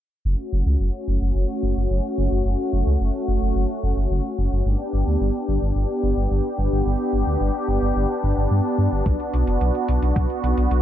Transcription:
0.25 detuned saw bass F#1, analog synth pad A3 C#4 F#4
0.53 detuned saw bass F#1
0.66 detuned saw bass C#2
0.80 detuned saw bass F#1
1.08 detuned saw bass F#1
1.22 detuned saw bass F#1
1.35 detuned saw bass F#1
1.63 detuned saw bass F#1
1.77 detuned saw bass F#1
1.90 detuned saw bass F#1
2.18 detuned saw bass F#1
2.32 detuned saw bass F#1
2.45 detuned saw bass F#1
2.73 detuned saw bass F#1
2.87 detuned saw bass C#2
3.00 detuned saw bass F#1
3.28 detuned saw bass F#1
3.42 detuned saw bass F#1
3.56 detuned saw bass F#1
3.83 detuned saw bass F#1
3.97 detuned saw bass F#1
4.11 detuned saw bass F#1
4.38 detuned saw bass F#1
4.52 detuned saw bass F#1
4.66 detuned saw bass G1, analog synth pad B3 D4 G4
4.93 detuned saw bass G1
5.07 detuned saw bass D2
5.21 detuned saw bass G1
5.48 detuned saw bass G1
5.62 detuned saw bass G1
5.76 detuned saw bass G1
6.03 detuned saw bass G1
6.17 detuned saw bass G1
6.31 detuned saw bass G1
6.58 detuned saw bass G1
6.72 detuned saw bass G1
6.86 detuned saw bass G1
7.13 detuned saw bass G1
7.27 detuned saw bass D2
7.41 detuned saw bass G1
7.68 detuned saw bass G1
7.82 detuned saw bass G1
7.96 detuned saw bass G1
8.23 detuned saw bass G1
8.37 detuned saw bass G1
8.51 detuned saw bass G2
8.78 detuned saw bass G2
8.92 detuned saw bass G1
9.06 detuned saw bass B1, analog synth pad F#4, kick, closed hi-hat
9.20 closed hi-hat
9.33 detuned saw bass B1, closed hi-hat
9.47 detuned saw bass F#1, closed hi-hat
9.61 detuned saw bass B1, closed hi-hat
9.75 closed hi-hat
9.88 detuned saw bass B1, closed hi-hat
10.02 detuned saw bass B1, closed hi-hat
10.16 detuned saw bass B1, kick, closed hi-hat
10.30 closed hi-hat
10.44 detuned saw bass B1, closed hi-hat
10.57 detuned saw bass B1, closed hi-hat
10.71 detuned saw bass B1, closed hi-hat

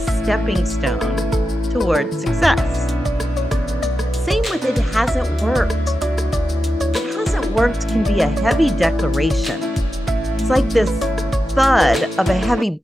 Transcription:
Already playing: nylon-string guitar E3 A3 C#4 E4
0.07 sub bass A1, nylon-string guitar A2, grand piano A3 C#4 E4, synth pluck E5, kick, maracas
0.24 maracas
0.39 nylon-string guitar A3
0.55 sub bass A1, synth pluck C#5, kick, maracas
0.70 nylon-string guitar C#4, maracas
0.86 synth pluck B4, maracas
1.01 sub bass G1, grand piano A3 C#4 E4, nylon-string guitar E4, synth pluck A4, cross-stick, maracas
1.18 cross-stick, maracas
1.32 sub bass A1, nylon-string guitar E3, synth pluck A4, kick, maracas
1.49 maracas
1.64 nylon-string guitar C#4, maracas
1.80 sub bass A1, synth pluck B4, maracas
1.95 nylon-string guitar E4, synth pluck A4, high tom, maracas
2.12 mid tom, maracas
2.26 sub bass F#1, grand piano A3 C#4 E4, nylon-string guitar C#4, mid tom, high timbale, maracas
2.43 floor tom, high timbale, maracas
2.57 sub bass B1, nylon-string guitar B2, grand piano B3 C#4 D4, synth pluck E5, kick, maracas, shaker
2.74 maracas, shaker
2.89 nylon-string guitar D4, closed hi-hat, shaker
3.05 sub bass B1, synth pluck D5, kick, shaker, maracas
3.20 nylon-string guitar E4, cross-stick, shaker, maracas
3.36 nylon-string guitar F#4, synth pluck C#5, shaker, maracas
3.51 sub bass A1, grand piano B3 C#4 D4, nylon-string guitar C#5, synth pluck D5, kick, cross-stick, closed hi-hat, maracas, shaker
3.68 maracas, shaker
3.82 sub bass B1, nylon-string guitar B3, synth pluck D5, maracas, shaker
3.99 cross-stick, maracas, shaker
4.14 nylon-string guitar F#4, closed hi-hat, shaker, maracas
4.30 sub bass B1, synth pluck C#5, kick, shaker, maracas
4.45 nylon-string guitar C#5, clap, shaker, maracas
4.61 grand piano B3 C#4 D4, shaker, maracas
4.76 sub bass A1, nylon-string guitar F#4, kick, closed hi-hat, shaker, maracas
4.93 maracas, shaker
5.07 sub bass D2, grand piano F#3 D4 E4, synth pluck E5, kick, shaker, maracas
5.24 maracas, shaker
5.39 nylon-string guitar A3, closed hi-hat, shaker
5.55 sub bass D2, synth pluck D5, kick, shaker, maracas
5.70 nylon-string guitar D4, cross-stick, maracas, shaker
5.86 synth pluck C#5, shaker, maracas
6.01 sub bass C#2, grand piano F#3 D4 E4, nylon-string guitar F#4, synth pluck D5, closed hi-hat, maracas, shaker
6.18 cross-stick, maracas, shaker
6.33 sub bass D2, nylon-string guitar E3, synth pluck D5, kick, maracas, shaker
6.49 maracas, shaker
6.64 nylon-string guitar D4, closed hi-hat, shaker, maracas
6.80 sub bass D2, synth pluck C#5, shaker, maracas
6.95 nylon-string guitar F#4, synth pluck B4, cross-stick, clap, shaker, maracas
7.11 shaker, maracas
7.26 sub bass E1, grand piano F#3 D4 E4, nylon-string guitar D4, kick, closed hi-hat, high timbale, shaker, maracas
7.43 cross-stick, high timbale, maracas, shaker
7.57 sub bass A1, nylon-string guitar A2, grand piano A3 C#4 E4, synth pluck E5, kick, shaker, maracas
7.74 maracas, shaker
7.89 nylon-string guitar A3, closed hi-hat, shaker
8.05 sub bass A1, synth pluck D5, kick, shaker, maracas
8.20 nylon-string guitar C#4, cross-stick, maracas, shaker
8.36 synth pluck C#5, shaker, maracas
8.51 sub bass G1, grand piano A3 C#4 E4, nylon-string guitar E4, synth pluck D5, kick, cross-stick, closed hi-hat, maracas, shaker
8.68 shaker, maracas
8.82 sub bass A1, nylon-string guitar E3, synth pluck D5, maracas, shaker
8.99 cross-stick, shaker, maracas
9.14 nylon-string guitar C#4, closed hi-hat, shaker, maracas
9.30 sub bass A1, synth pluck C#5, kick, shaker, maracas
9.45 nylon-string guitar D4, clap, shaker, maracas
9.61 grand piano A3 C#4 E4, nylon-string guitar E4, shaker, maracas
9.76 sub bass E1, nylon-string guitar C#4, kick, closed hi-hat, shaker, maracas
9.93 maracas, shaker
10.07 sub bass A1, nylon-string guitar A2, grand piano A3 C#4 E4, synth pluck E5, kick, shaker, maracas
10.24 maracas, shaker
10.39 nylon-string guitar A3, closed hi-hat, shaker
10.55 sub bass A1, synth pluck C#5, kick, shaker, maracas
10.70 nylon-string guitar C#4, shaker, maracas
10.86 synth pluck B4, shaker, maracas
11.01 sub bass G1, grand piano A3 C#4 E4, nylon-string guitar E4, synth pluck C#5, closed hi-hat, shaker, maracas
11.18 cross-stick, shaker, maracas
11.33 sub bass A1, nylon-string guitar E3, synth pluck C#5, kick, shaker, maracas
11.49 shaker, maracas
11.63 nylon-string guitar C#4, closed hi-hat, shaker, maracas
11.80 sub bass A1, synth pluck B4, shaker, maracas
11.95 nylon-string guitar E4, synth pluck A4, cross-stick, clap, shaker, maracas
12.11 shaker, maracas
12.26 sub bass F#1, grand piano A3 C#4 E4, nylon-string guitar C#4, kick, closed hi-hat, high timbale, shaker, maracas
12.43 cross-stick, high timbale, maracas, shaker
12.57 grand piano B3 C#4 D4

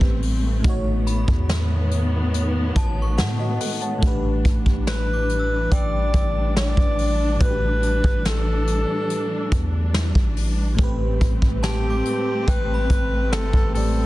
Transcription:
Already playing: fm electric piano A2 A3 B3 C4 G4 B4, string section G3 A3 C4, synth bell E6 G6
0.01 808-style bass A1, kick
0.22 open hi-hat
0.60 fm electric piano A2 A3
0.64 808-style bass A1, string section D#3 B3, fm electric piano D#4 F#4, kick, closed hi-hat
0.69 fm electric piano C#5
1.07 synth bell B5, closed hi-hat
1.28 808-style bass E2, kick
1.49 snare, closed hi-hat
1.91 closed hi-hat
2.34 closed hi-hat
2.76 808-style bass A1, synth bell A5, kick, closed hi-hat
3.02 synth bell C#6
3.18 808-style bass A2, synth bell F#5, snare, closed hi-hat
3.40 fm electric piano F#4 D#5
3.60 fm electric piano A4 F#5, closed hi-hat, open hi-hat
3.82 fm electric piano C#5 A5, closed hi-hat
3.98 fm electric piano A2 A3
4.02 808-style bass A1, string section E3 G3 D4, fm electric piano D4 G4, kick, closed hi-hat
4.07 fm electric piano B4
4.45 808-style bass A1, kick, closed hi-hat
4.66 kick
4.87 alto saxophone B4, synth bell B5, snare, closed hi-hat
5.13 synth bell D6
5.29 closed hi-hat
5.39 synth bell E6
5.72 808-style bass A1, alto saxophone D5, synth bell G5, kick, closed hi-hat
6.13 808-style bass A1, kick, closed hi-hat
6.56 alto saxophone D5, snare, closed hi-hat
6.77 808-style bass A1, kick
6.98 open hi-hat
7.36 fm electric piano A2 A3
7.41 808-style bass A1, fm electric piano D4 F#4, alto saxophone B4, kick, closed hi-hat
7.45 fm electric piano B4
7.50 fm electric piano G4
7.83 closed hi-hat
8.04 808-style bass A1, kick
8.25 alto saxophone A4, snare, closed hi-hat
8.67 closed hi-hat
9.10 closed hi-hat
9.52 808-style bass E2, kick, closed hi-hat
9.94 snare, closed hi-hat
10.15 808-style bass A1, kick
10.37 open hi-hat
10.75 fm electric piano A2 A3, kick, closed hi-hat
10.79 808-style bass A1, string section A3 C4, fm electric piano C4 G4
10.83 fm electric piano B4
11.21 808-style bass A1, kick, closed hi-hat
11.42 kick
11.63 alto saxophone G4, synth bell A5, snare, closed hi-hat
11.90 synth bell D6
12.05 closed hi-hat
12.48 808-style bass A1, alto saxophone B4, synth bell G5, kick, closed hi-hat
12.74 synth bell B5
12.90 808-style bass A1, kick, closed hi-hat
13.33 808-style bass G1, alto saxophone A4, snare, closed hi-hat
13.53 808-style bass A1, kick
13.73 fm electric piano A2 A3 C4 G4, alto saxophone A4, open hi-hat
13.77 fm electric piano D5

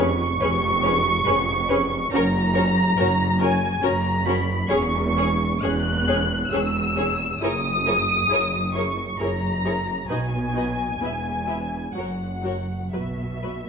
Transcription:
Already playing: double bass section F1, cello section F2, violin section C#6
0.41 double bass section F1, cello section F2, viola section C#4 G#4, violin section B4 C#5
0.83 viola section C#4 G#4, violin section B4 C#5
1.26 double bass section F1, cello section F2, viola section C#4 G#4, violin section B4 C#5
1.69 viola section C#4 G#4, violin section B4 C#5
2.12 double bass section F#1, cello section F#2, viola section C#4 F#4, violin section A#4 C#5 A#5
2.55 viola section C#4 F#4, violin section A#4 C#5
2.98 double bass section F#1, cello section F#2, viola section C#4 F#4, violin section A#4 C#5
3.40 viola section C#4 F#4, violin section A#4 C#5 G#5
3.82 double bass section F#1, cello section F#2, viola section C#4 F#4, violin section A#4 C#5 A#5
4.26 viola section C#4 F#4, violin section A#4 C#5 B5
4.70 double bass section E1, cello section E2, viola section C#4 G#4, violin section G#4 C#5 C#6
5.16 viola section C#4 G#4, violin section G#4 C#5
5.63 double bass section E1, cello section E2, viola section C#4 G#4, violin section G#4 C#5 F#6
6.08 viola section C#4 G#4, violin section G#4 C#5
6.50 double bass section E1, cello section E2, viola section C#4 G#4, violin section G#4 C#5 E6
6.96 viola section C#4 G#4, violin section G#4 C#5
7.41 double bass section F#1, cello section F#2, viola section E4 G#4, violin section A#4 C#5 D#6
7.86 viola section E4 G#4, violin section A#4 C#5
8.29 double bass section F#1, cello section F#2, viola section E4 G#4, violin section A#4 C#5
8.73 viola section E4 G#4, violin section A#4 C#5 C#6
9.19 double bass section F#1, cello section F#2, viola section E4 G#4, violin section A#4 C#5 A#5
9.64 viola section E4 G#4, violin section A#4 C#5
10.09 double bass section B1, cello section B2, viola section D#4 F#4, violin section B4 D#5 G#5
10.54 viola section D#4 F#4, violin section B4 D#5
10.99 double bass section E1, cello section E2, viola section B3 E4
11.04 violin section B4 E5
11.48 viola section B3 E4, violin section B4 E5
11.93 double bass section F#1, cello section F#2, viola section F#3 F#4, violin section F#5
11.99 violin section A#4 C#5
12.43 viola section F#3 F#4, violin section A#4 C#5
12.93 double bass section B1, cello section B2, viola section F#3 F#4, violin section B4 E5
13.43 viola section F#3 F#4, violin section B4

